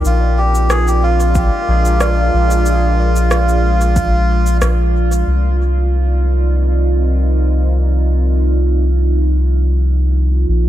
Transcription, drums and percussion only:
0.05 shaker
0.55 shaker
0.70 cross-stick, shaker
0.88 shaker
1.20 shaker
1.35 kick, shaker
1.85 shaker
2.01 cross-stick, shaker
2.51 shaker
2.66 shaker
3.16 shaker
3.31 cross-stick, shaker
3.49 shaker
3.81 shaker
3.96 kick, shaker
4.47 shaker
4.62 cross-stick, shaker
5.12 shaker

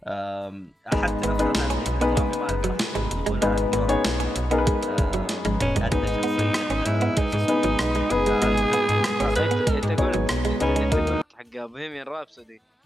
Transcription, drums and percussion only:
0.92 kick, closed hi-hat
1.08 closed hi-hat
1.23 closed hi-hat
1.39 closed hi-hat
1.55 snare, closed hi-hat
1.70 closed hi-hat
1.86 closed hi-hat
2.01 closed hi-hat
2.17 kick, closed hi-hat
2.33 closed hi-hat
2.49 closed hi-hat
2.64 closed hi-hat
2.79 snare, closed hi-hat
2.95 closed hi-hat
3.11 closed hi-hat
3.26 closed hi-hat
3.42 closed hi-hat
3.58 closed hi-hat
3.73 closed hi-hat
3.89 closed hi-hat
4.05 snare, closed hi-hat
4.20 closed hi-hat
4.36 closed hi-hat
4.51 closed hi-hat
4.67 kick, closed hi-hat
4.83 closed hi-hat
4.98 kick, closed hi-hat
5.13 closed hi-hat
5.29 snare, closed hi-hat
5.45 closed hi-hat, high tom
5.60 closed hi-hat, mid tom
5.76 closed hi-hat, floor tom
5.92 kick, closed hi-hat
6.07 closed hi-hat
6.23 closed hi-hat
6.39 closed hi-hat
6.54 cross-stick, closed hi-hat
6.70 closed hi-hat
6.86 closed hi-hat
7.01 closed hi-hat
7.17 kick, closed hi-hat
7.32 closed hi-hat
7.48 closed hi-hat
7.63 closed hi-hat
7.79 cross-stick, closed hi-hat
7.95 closed hi-hat
8.10 closed hi-hat
8.26 closed hi-hat
8.42 closed hi-hat
8.58 closed hi-hat
8.73 closed hi-hat
8.89 closed hi-hat
9.04 cross-stick, closed hi-hat
9.20 closed hi-hat
9.36 closed hi-hat
9.51 closed hi-hat
9.67 kick, closed hi-hat
9.83 closed hi-hat
9.98 kick, closed hi-hat
10.13 closed hi-hat
10.29 cross-stick, closed hi-hat
10.45 closed hi-hat
10.60 closed hi-hat
10.76 closed hi-hat
10.92 kick, closed hi-hat
11.07 closed hi-hat

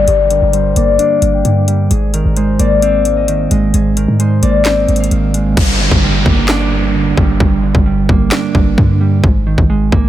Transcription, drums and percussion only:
0.08 closed hi-hat
0.31 closed hi-hat
0.53 closed hi-hat
0.76 closed hi-hat
0.99 closed hi-hat
1.22 closed hi-hat
1.45 closed hi-hat
1.68 closed hi-hat
1.91 closed hi-hat
2.14 closed hi-hat
2.37 closed hi-hat
2.60 closed hi-hat
2.82 closed hi-hat
3.05 closed hi-hat
3.28 closed hi-hat
3.51 closed hi-hat
3.74 closed hi-hat
3.97 closed hi-hat
4.20 closed hi-hat
4.43 closed hi-hat
4.65 snare, clap, closed hi-hat
4.89 closed hi-hat
4.96 closed hi-hat
5.04 closed hi-hat
5.11 closed hi-hat
5.34 closed hi-hat
5.57 kick, crash
5.91 kick
6.26 kick
6.48 snare, clap
7.17 kick
7.40 kick
7.75 kick
8.09 kick
8.32 snare, clap
8.55 kick
8.78 kick
9.24 kick
9.58 kick
9.92 kick

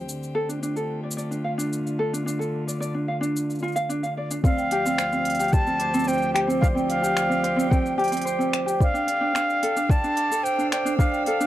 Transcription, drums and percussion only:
0.09 cabasa
0.23 cabasa
0.50 cabasa
0.63 cabasa
0.76 cabasa
1.11 cabasa
1.18 cabasa
1.32 cabasa
1.59 cabasa
1.73 cabasa
1.87 cabasa
2.14 cabasa
2.28 cabasa
2.41 cabasa
2.68 cabasa
2.82 cabasa
3.23 cabasa
3.36 cabasa
3.50 cabasa
3.59 cabasa
3.63 cabasa
3.68 cabasa
3.72 cabasa
3.76 cabasa
3.90 cabasa
4.04 cabasa
4.31 cabasa
4.44 kick, cabasa
4.58 cabasa
4.71 open hi-hat
4.86 cabasa
4.98 finger snap, cabasa
5.13 cabasa
5.25 open hi-hat
5.30 open hi-hat
5.35 open hi-hat
5.39 open hi-hat, cabasa
5.44 open hi-hat
5.48 open hi-hat
5.53 kick, cabasa
5.67 cabasa
5.80 open hi-hat
5.94 cabasa
5.99 cabasa
6.04 cabasa
6.08 cabasa
6.18 cabasa
6.22 cabasa
6.36 finger snap, open hi-hat
6.50 cabasa
6.63 kick, cabasa
6.77 cabasa
6.90 open hi-hat
7.04 cabasa
7.17 finger snap, cabasa
7.32 cabasa
7.44 open hi-hat
7.59 cabasa
7.72 kick, cabasa
7.86 cabasa
7.99 open hi-hat
8.04 open hi-hat
8.08 open hi-hat
8.12 open hi-hat, cabasa
8.17 open hi-hat
8.21 open hi-hat
8.27 cabasa
8.41 cabasa
8.53 finger snap, open hi-hat
8.68 cabasa
8.80 kick, cabasa
8.95 cabasa
9.08 open hi-hat
9.35 finger snap, cabasa
9.50 cabasa
9.63 open hi-hat
9.77 cabasa
9.90 kick, cabasa
10.04 cabasa
10.17 open hi-hat
10.32 cabasa
10.46 cabasa
10.59 cabasa
10.72 finger snap, open hi-hat
10.86 cabasa
10.99 kick, cabasa
11.14 cabasa
11.26 open hi-hat
11.41 cabasa

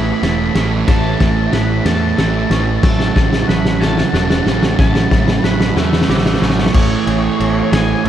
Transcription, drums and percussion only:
0.23 snare, ride
0.55 snare, ride
0.88 kick, snare, ride
1.20 kick, snare, ride
1.53 snare, ride
1.86 snare, ride
2.18 snare, ride
2.51 snare, ride
2.83 kick, snare, crash
3.00 snare
3.16 kick, snare
3.33 snare
3.49 snare
3.65 snare
3.82 snare
3.98 snare
4.14 snare
4.30 snare
4.47 snare
4.63 snare
4.79 kick, snare
4.95 snare
5.11 kick, snare
5.28 snare
5.44 snare
5.60 snare
5.77 snare
5.93 snare
6.01 snare
6.10 snare
6.18 snare
6.26 snare
6.34 snare
6.42 snare
6.50 snare
6.58 snare
6.66 snare
6.74 kick, crash
7.07 ride
7.40 ride
7.73 snare, ride

